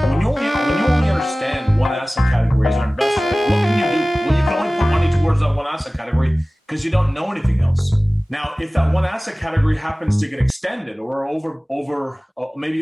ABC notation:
X:1
M:4/4
L:1/16
Q:"Swing 16ths" 1/4=91
K:Abmix
V:1 name="Tenor saxophone"
z2 =D4 C6 z4 | z2 A F A2 F4 E2 F4 | z16 | z16 |]
V:2 name="Clean electric guitar"
[G,CF] z2 [G,CF] [G,CF] z2 [G,CG] z3 [G,CF] z [G,CF] z2 | [_CEF] z2 [CEF] [CEF] z2 [CEF] z3 [CEF] z [CEF] z2 | z16 | z16 |]
V:3 name="Picked electric bass" clef=bass
A,,,2 z3 E,,2 z3 A,,, z2 _C,, B,,, =C,, | D,,2 z3 A,,2 z3 D,, z2 E,, F,,, G,,, | A,,,2 z3 E,,2 z3 A,,, z2 _C,, F,,, G,,, | A,,,2 z3 E,,2 z3 A,,, z2 A,, z C,, |]